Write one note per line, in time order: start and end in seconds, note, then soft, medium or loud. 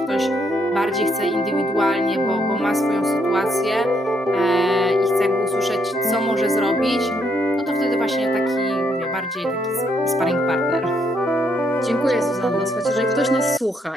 0.07 0.45 G2 soft
0.07 0.41 C4 medium
0.07 0.28 G4 soft
0.07 0.28 B4 soft
0.07 0.29 G5 soft
0.28 0.49 G4 soft
0.28 0.50 B4 soft
0.28 0.50 G5 soft
0.40 0.51 D4 soft
0.49 0.87 G2 soft
0.49 0.61 E4 medium
0.49 0.70 G4 soft
0.49 0.71 B4 soft
0.49 0.71 G5 soft
0.60 0.90 F4 medium
0.71 0.90 G4 soft
0.71 0.91 B4 soft
0.71 0.91 G5 soft
0.91 1.28 C3 soft
0.91 1.01 G4 medium
0.91 1.11 G4 soft
0.91 1.10 C5 soft
0.91 1.12 G5 soft
1.02 1.11 E4 medium
1.11 1.32 G4 soft
1.11 1.31 C5 soft
1.11 1.32 G5 soft
1.22 1.27 F4 medium
1.31 1.69 C3 soft
1.31 1.41 E4 medium
1.31 1.52 G4 soft
1.31 1.52 C5 soft
1.31 1.53 G5 soft
1.52 1.61 D4 medium
1.52 1.73 G4 soft
1.52 1.73 C5 soft
1.52 1.74 G5 soft
1.73 2.11 C3 soft
1.73 1.94 E4 medium
1.73 1.94 G4 soft
1.73 1.93 C5 soft
1.73 1.95 G5 soft
1.94 2.14 E4 medium
1.94 2.15 G4 soft
1.94 2.15 C5 soft
1.94 2.16 G5 soft
2.15 2.55 C3 soft
2.15 2.28 C4 medium
2.15 2.37 G4 soft
2.15 2.37 C5 soft
2.15 2.37 G5 soft
2.26 2.59 A3 medium
2.37 2.59 G4 soft
2.37 2.59 C5 soft
2.37 2.59 G5 soft
2.59 2.97 C3 medium
2.59 3.23 D4 medium
2.59 2.79 A4 soft
2.59 2.81 D5 soft
2.59 2.81 F5 soft
2.80 3.01 A4 soft
2.80 3.01 D5 soft
2.80 3.01 F5 soft
3.01 3.38 C3 soft
3.01 3.21 A4 soft
3.01 3.22 D5 soft
3.01 3.22 F5 soft
3.22 3.42 F4 medium
3.22 3.42 A4 soft
3.22 3.42 D5 soft
3.22 3.43 F5 soft
3.43 3.79 C3 soft
3.43 3.62 A4 soft
3.43 3.47 A4 medium
3.43 3.63 D5 soft
3.43 3.64 F5 soft
3.54 3.63 G4 medium
3.63 3.84 A4 soft
3.63 3.83 D5 soft
3.63 3.85 F5 soft
3.75 3.84 A4 medium
3.84 4.21 C3 medium
3.84 4.04 A4 soft
3.84 3.94 B4 medium
3.84 4.03 D5 soft
3.84 4.05 F5 soft
4.04 4.25 A4 soft
4.04 4.15 A4 medium
4.04 4.25 D5 soft
4.04 4.26 F5 soft
4.25 4.62 B2 medium
4.25 4.46 G4 soft
4.25 4.31 G4 medium
4.25 4.46 D5 soft
4.25 4.46 F5 soft
4.36 4.68 F4 medium
4.47 4.67 G4 soft
4.47 4.66 D5 soft
4.47 4.67 F5 soft
4.67 5.04 B2 medium
4.67 5.73 G4 medium
4.67 4.87 G4 soft
4.67 4.87 D5 soft
4.67 4.87 F5 soft
4.87 5.08 G4 soft
4.87 5.08 D5 soft
4.87 5.08 F5 soft
5.08 5.46 B2 soft
5.08 5.30 G4 soft
5.08 5.28 D5 soft
5.08 5.29 F5 soft
5.29 5.51 G4 soft
5.29 5.50 D5 soft
5.29 5.51 F5 soft
5.50 5.89 B2 medium
5.50 5.72 G4 soft
5.50 5.72 D5 soft
5.50 5.72 F5 soft
5.72 5.94 G4 soft
5.72 5.93 D5 soft
5.72 5.93 F5 soft
5.93 6.80 C3 medium
5.93 5.98 C4 medium
5.93 6.34 G4 soft
5.93 6.33 C5 soft
5.93 6.18 E5 soft
6.05 6.14 A3 medium
6.26 6.35 B3 medium
6.35 6.48 C4 medium
6.35 6.67 G4 soft
6.35 6.80 C5 soft
6.35 6.80 E5 soft
6.46 6.69 D4 medium
6.67 6.76 E4 medium
6.77 7.24 F2 soft
6.77 6.90 C4 medium
6.77 7.24 A4 soft
6.77 7.23 D5 soft
6.77 7.22 F5 soft
6.89 7.10 B3 medium
7.11 7.21 A3 soft
7.21 7.54 G2 soft
7.21 7.26 B3 medium
7.21 7.66 G4 soft
7.21 7.53 B4 soft
7.21 7.69 F5 soft
7.32 7.65 D4 medium
7.66 9.20 C3 soft
7.66 8.13 D4 medium
7.66 8.10 G4 soft
7.66 8.10 C5 soft
7.66 8.10 E5 soft
8.11 9.01 C4 soft
8.11 9.20 G4 soft
8.11 8.16 C5 soft
8.11 9.20 E5 soft
8.23 8.48 A4 soft
8.46 8.56 B4 soft
8.57 8.68 C5 soft
8.69 8.93 D5 soft
8.91 9.04 E5 soft
9.02 9.36 C5 soft
9.35 9.45 D5 soft
9.44 11.17 C3 medium
9.44 9.49 C4 medium
9.44 9.90 A4 medium
9.44 9.90 A4 soft
9.44 9.89 E5 soft
9.56 9.79 A3 soft
9.77 9.89 B3 soft
9.87 10.00 C4 medium
9.87 10.33 G4 soft
9.87 10.32 G4 soft
9.87 10.33 G5 soft
9.98 10.20 D4 medium
10.20 10.25 E4 medium
10.30 10.63 C4 medium
10.30 11.15 A4 soft
10.30 11.15 A4 medium
10.30 10.76 F5 soft
10.62 10.71 D4 medium
10.72 10.77 E4 medium
10.72 11.15 E5 soft
10.83 11.16 F4 medium
11.15 12.84 B2 medium
11.15 11.25 G4 medium
11.15 12.44 B4 medium
11.15 11.99 B4 soft
11.15 11.99 D5 soft
11.27 11.49 E4 medium
11.48 11.58 F4 medium
11.58 11.81 D4 medium
11.80 12.02 C4 medium
12.00 12.21 D4 medium
12.00 12.45 B4 soft
12.00 12.83 D5 soft
12.21 12.31 D4 medium
12.43 12.47 B3 medium
12.43 12.84 D5 medium
12.43 12.86 D5 soft
12.53 12.67 G3 medium
12.84 13.58 C3 medium
12.84 12.89 C4 medium
12.84 13.28 C5 medium
12.84 13.58 C5 medium
12.84 13.58 E5 soft
12.96 13.18 A3 medium
13.17 13.26 B3 medium
13.27 13.37 C4 medium
13.27 13.58 E5 medium
13.38 13.58 D4 medium